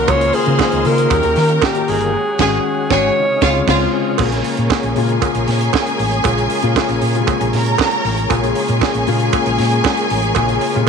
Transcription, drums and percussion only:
0.08 kick loud
0.08 closed hi-hat medium
0.08 cowbell medium
0.21 closed hi-hat soft
0.33 open hi-hat medium
0.46 closed hi-hat soft
0.59 kick loud
0.59 snare loud
0.59 cowbell medium
0.72 closed hi-hat soft
0.85 open hi-hat medium
0.98 closed hi-hat medium
1.10 kick loud
1.10 closed hi-hat medium
1.10 cowbell medium
1.23 closed hi-hat soft
1.36 snare soft
1.36 open hi-hat medium
1.49 closed hi-hat soft
1.62 kick loud
1.62 snare loud
1.62 cowbell medium
1.75 closed hi-hat medium
1.88 open hi-hat medium
2.01 closed hi-hat soft
2.39 kick loud
2.39 snare loud
2.39 crash medium
2.91 kick loud
2.91 snare loud
3.42 kick loud
3.42 snare loud
3.67 kick loud
3.67 snare loud
3.67 crash medium
4.18 kick loud
4.18 crash loud
4.18 cowbell medium
4.32 closed hi-hat soft
4.44 open hi-hat medium
4.57 closed hi-hat soft
4.70 kick loud
4.70 snare loud
4.70 cowbell medium
4.83 closed hi-hat soft
4.96 open hi-hat medium
5.09 closed hi-hat soft
5.22 kick loud
5.22 closed hi-hat medium
5.22 cowbell medium
5.35 closed hi-hat soft
5.48 snare soft
5.48 open hi-hat medium
5.61 closed hi-hat soft
5.73 kick loud
5.73 snare loud
5.73 cowbell medium
5.87 closed hi-hat soft
5.99 open hi-hat medium
6.12 closed hi-hat soft
6.24 kick loud
6.24 closed hi-hat medium
6.24 cowbell medium
6.38 closed hi-hat soft
6.50 open hi-hat medium
6.63 closed hi-hat soft
6.76 kick loud
6.76 snare loud
6.76 cowbell medium
6.89 closed hi-hat soft
7.01 open hi-hat medium
7.15 closed hi-hat medium
7.27 kick loud
7.27 closed hi-hat medium
7.27 cowbell medium
7.41 closed hi-hat soft
7.53 snare soft
7.53 open hi-hat medium
7.66 closed hi-hat soft
7.78 kick loud
7.78 snare loud
7.78 cowbell medium
7.91 closed hi-hat soft
8.05 open hi-hat medium
8.18 closed hi-hat soft
8.30 kick loud
8.30 closed hi-hat medium
8.30 cowbell medium
8.44 closed hi-hat soft
8.55 open hi-hat medium
8.68 closed hi-hat soft
8.81 kick loud
8.81 snare loud
8.81 cowbell medium
8.94 closed hi-hat soft
9.07 open hi-hat medium
9.20 closed hi-hat soft
9.33 kick loud
9.33 closed hi-hat medium
9.33 cowbell medium
9.46 closed hi-hat soft
9.59 snare soft
9.59 open hi-hat medium
9.71 closed hi-hat soft
9.84 kick loud
9.84 snare loud
9.84 cowbell medium
9.97 closed hi-hat soft
10.10 open hi-hat medium
10.23 closed hi-hat soft
10.35 kick loud
10.35 closed hi-hat medium
10.35 cowbell medium
10.49 closed hi-hat soft
10.61 open hi-hat medium
10.74 closed hi-hat soft

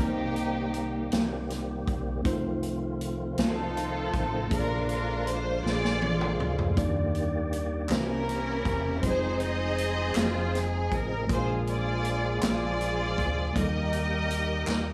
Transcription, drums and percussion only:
0.36 closed hi-hat soft
0.74 closed hi-hat medium
1.12 snare loud
1.12 closed hi-hat medium
1.50 snare soft
1.50 closed hi-hat medium
1.87 kick medium
1.87 closed hi-hat soft
2.25 kick loud
2.25 closed hi-hat medium
2.63 closed hi-hat soft
3.01 closed hi-hat medium
3.38 snare loud
3.38 closed hi-hat medium
3.77 closed hi-hat medium
4.14 kick medium
4.14 closed hi-hat soft
4.51 kick loud
4.51 closed hi-hat medium
4.89 closed hi-hat soft
5.27 closed hi-hat medium
5.66 snare medium
5.85 snare medium
6.02 high tom medium
6.21 mid tom medium
6.40 mid tom loud
6.58 floor tom medium
6.77 kick loud
6.77 closed hi-hat medium
7.15 closed hi-hat soft
7.53 closed hi-hat medium
7.89 snare loud
7.89 clap medium
7.89 closed hi-hat medium
8.29 closed hi-hat medium
8.65 kick medium
8.65 closed hi-hat soft
9.03 kick loud
9.03 closed hi-hat medium
9.40 closed hi-hat soft
9.78 closed hi-hat medium
10.15 snare loud
10.15 clap loud
10.15 closed hi-hat medium
10.55 snare soft
10.55 closed hi-hat medium
10.92 kick medium
10.92 closed hi-hat soft
11.29 kick loud
11.29 closed hi-hat medium
11.67 closed hi-hat soft
12.05 closed hi-hat medium
12.42 snare loud
12.42 clap medium
12.42 closed hi-hat medium
12.81 closed hi-hat soft
13.18 kick medium
13.18 closed hi-hat soft
13.56 kick loud
13.56 closed hi-hat medium
13.93 closed hi-hat soft
14.30 closed hi-hat medium
14.67 snare medium
14.67 clap medium

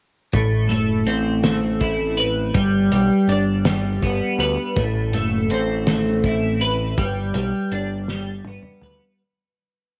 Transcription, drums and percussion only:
0.33 kick loud
0.33 closed hi-hat medium
0.70 closed hi-hat medium
1.07 closed hi-hat medium
1.44 snare medium
1.44 closed hi-hat medium
1.81 kick medium
1.81 closed hi-hat medium
2.18 closed hi-hat medium
2.54 kick loud
2.54 closed hi-hat medium
2.92 closed hi-hat medium
3.29 closed hi-hat medium
3.65 snare loud
3.65 closed hi-hat medium
4.03 kick medium
4.03 closed hi-hat medium
4.40 closed hi-hat medium
4.76 kick loud
4.76 closed hi-hat medium
5.13 closed hi-hat medium
5.50 closed hi-hat medium
5.87 snare loud
5.87 closed hi-hat medium
6.24 kick medium
6.24 closed hi-hat medium
6.61 closed hi-hat medium
6.98 kick loud
6.98 closed hi-hat medium
7.34 closed hi-hat medium
7.72 closed hi-hat medium
8.08 snare medium
8.45 high tom medium
8.63 mid tom medium
8.81 mid tom medium

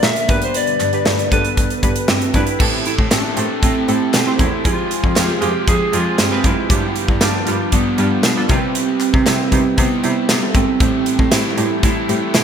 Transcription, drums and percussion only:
0.03 snare loud
0.03 clap medium
0.16 closed hi-hat medium
0.29 kick loud
0.29 closed hi-hat medium
0.42 closed hi-hat medium
0.54 closed hi-hat medium
0.67 closed hi-hat soft
0.80 clap medium
0.80 closed hi-hat medium
0.93 closed hi-hat soft
1.06 snare loud
1.06 clap medium
1.19 closed hi-hat medium
1.32 kick medium
1.32 closed hi-hat medium
1.45 closed hi-hat medium
1.57 kick medium
1.57 closed hi-hat medium
1.70 closed hi-hat medium
1.83 kick medium
1.83 closed hi-hat medium
1.96 closed hi-hat medium
2.08 snare loud
2.08 clap medium
2.22 closed hi-hat medium
2.34 kick medium
2.34 closed hi-hat medium
2.47 closed hi-hat medium
2.60 kick loud
2.60 crash loud
2.86 closed hi-hat medium
2.98 kick medium
3.11 snare loud
3.11 clap medium
3.11 closed hi-hat loud
3.11 tambourine medium
3.37 closed hi-hat medium
3.63 kick loud
3.63 closed hi-hat medium
3.89 closed hi-hat medium
4.14 snare loud
4.14 clap medium
4.14 closed hi-hat medium
4.14 tambourine medium
4.39 kick medium
4.39 closed hi-hat medium
4.65 kick loud
4.65 closed hi-hat medium
4.91 closed hi-hat medium
5.04 kick medium
5.16 snare loud
5.16 clap medium
5.16 closed hi-hat loud
5.16 tambourine medium
5.42 closed hi-hat medium
5.68 kick loud
5.68 closed hi-hat medium
5.93 closed hi-hat medium
6.19 snare loud
6.19 clap medium
6.19 closed hi-hat medium
6.19 tambourine medium
6.44 kick loud
6.44 closed hi-hat medium
6.70 kick loud
6.70 closed hi-hat loud
6.96 closed hi-hat medium
7.08 kick medium
7.21 snare loud
7.21 clap medium
7.21 closed hi-hat loud
7.21 tambourine medium
7.47 closed hi-hat medium
7.72 kick medium
7.72 closed hi-hat loud
7.98 closed hi-hat medium
8.23 snare loud
8.23 clap medium
8.23 closed hi-hat medium
8.23 tambourine medium
8.49 kick loud
8.49 closed hi-hat medium
8.75 closed hi-hat medium
9.00 clap medium
9.00 closed hi-hat medium
9.14 kick medium
9.26 snare loud
9.26 clap medium
9.26 closed hi-hat loud
9.26 tambourine medium
9.52 kick medium
9.52 closed hi-hat medium
9.78 kick loud
9.78 closed hi-hat medium
10.04 closed hi-hat medium
10.29 snare loud
10.29 clap loud
10.29 closed hi-hat medium
10.29 tambourine medium
10.54 kick loud
10.54 closed hi-hat medium
10.80 kick loud
10.80 closed hi-hat medium
11.06 closed hi-hat medium
11.19 kick medium
11.32 snare loud
11.32 clap medium
11.32 closed hi-hat loud
11.32 tambourine medium
11.58 closed hi-hat medium
11.83 kick loud
11.83 closed hi-hat medium
12.09 closed hi-hat medium
12.35 snare loud
12.35 clap medium
12.35 closed hi-hat medium
12.35 tambourine medium

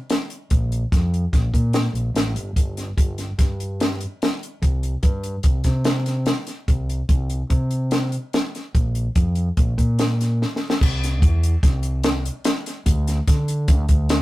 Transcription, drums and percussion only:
0.10 snare medium
0.10 closed hi-hat medium
0.30 closed hi-hat medium
0.50 kick medium
0.50 closed hi-hat medium
0.72 closed hi-hat soft
0.92 kick medium
0.92 snare soft
0.92 closed hi-hat medium
1.14 closed hi-hat soft
1.33 kick medium
1.33 snare soft
1.33 closed hi-hat medium
1.54 kick medium
1.54 closed hi-hat medium
1.73 snare loud
1.73 closed hi-hat medium
1.95 closed hi-hat medium
2.16 snare medium
2.16 closed hi-hat medium
2.36 closed hi-hat medium
2.56 kick medium
2.56 closed hi-hat medium
2.77 snare soft
2.77 closed hi-hat soft
2.98 kick medium
2.98 closed hi-hat medium
3.18 snare soft
3.18 closed hi-hat medium
3.39 kick medium
3.39 snare soft
3.39 closed hi-hat medium
3.60 closed hi-hat medium
3.80 snare loud
3.80 closed hi-hat medium
4.00 closed hi-hat medium
4.22 snare loud
4.22 closed hi-hat medium
4.43 closed hi-hat medium
4.63 kick medium
4.63 closed hi-hat medium
4.83 closed hi-hat soft
5.03 kick medium
5.03 closed hi-hat medium
5.23 closed hi-hat medium
5.43 kick medium
5.43 closed hi-hat medium
5.64 kick medium
5.64 snare soft
5.64 closed hi-hat medium
5.84 snare loud
5.84 closed hi-hat medium
6.06 snare soft
6.06 closed hi-hat medium
6.26 snare loud
6.26 closed hi-hat medium
6.47 snare soft
6.47 closed hi-hat medium
6.68 kick medium
6.68 closed hi-hat medium
6.89 closed hi-hat medium
7.09 kick medium
7.09 closed hi-hat medium
7.30 closed hi-hat medium
7.50 kick medium
7.50 closed hi-hat medium
7.71 closed hi-hat medium
7.91 snare medium
7.91 closed hi-hat medium
8.12 closed hi-hat soft
8.33 snare loud
8.33 closed hi-hat medium
8.55 snare soft
8.55 closed hi-hat medium
8.75 kick medium
8.75 closed hi-hat medium
8.95 closed hi-hat medium
9.15 kick medium
9.15 closed hi-hat medium
9.35 closed hi-hat medium
9.57 kick medium
9.57 closed hi-hat medium
9.78 kick medium
9.78 closed hi-hat medium
9.99 snare medium
9.99 closed hi-hat medium
10.21 snare soft
10.21 closed hi-hat medium
10.42 snare medium
10.56 snare medium
10.70 snare medium
10.81 kick loud
10.81 crash loud
11.04 snare soft
11.04 closed hi-hat medium
11.22 kick loud
11.22 closed hi-hat medium
11.43 closed hi-hat medium
11.63 kick medium
11.63 snare soft
11.63 closed hi-hat medium
11.83 closed hi-hat medium
12.04 snare loud
12.04 closed hi-hat medium
12.25 closed hi-hat medium
12.44 snare loud
12.44 closed hi-hat medium
12.66 snare soft
12.66 closed hi-hat medium
12.86 kick loud
12.86 closed hi-hat medium
13.07 snare soft
13.07 closed hi-hat medium
13.28 kick medium
13.28 snare soft
13.28 closed hi-hat medium
13.48 closed hi-hat medium
13.68 kick loud
13.68 closed hi-hat medium
13.89 kick medium
13.89 closed hi-hat medium
14.09 snare loud
14.09 closed hi-hat loud

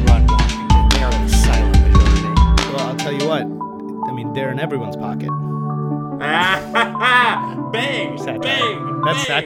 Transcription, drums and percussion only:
0.07 kick loud
0.07 closed hi-hat medium
0.28 closed hi-hat soft
0.39 cross-stick loud
0.39 closed hi-hat medium
0.49 closed hi-hat medium
0.70 kick medium
0.70 closed hi-hat medium
0.91 clap loud
0.91 closed hi-hat medium
1.12 closed hi-hat medium
1.32 closed hi-hat medium
1.44 cross-stick loud
1.53 closed hi-hat medium
1.74 kick loud
1.74 closed hi-hat medium
1.95 kick loud
1.95 closed hi-hat medium
2.00 closed hi-hat medium
2.05 cross-stick loud
2.05 closed hi-hat medium
2.11 closed hi-hat medium
2.16 closed hi-hat medium
2.37 kick medium
2.37 closed hi-hat medium
2.57 clap loud
2.57 closed hi-hat medium
2.78 closed hi-hat medium
2.99 closed hi-hat medium
3.20 closed hi-hat medium

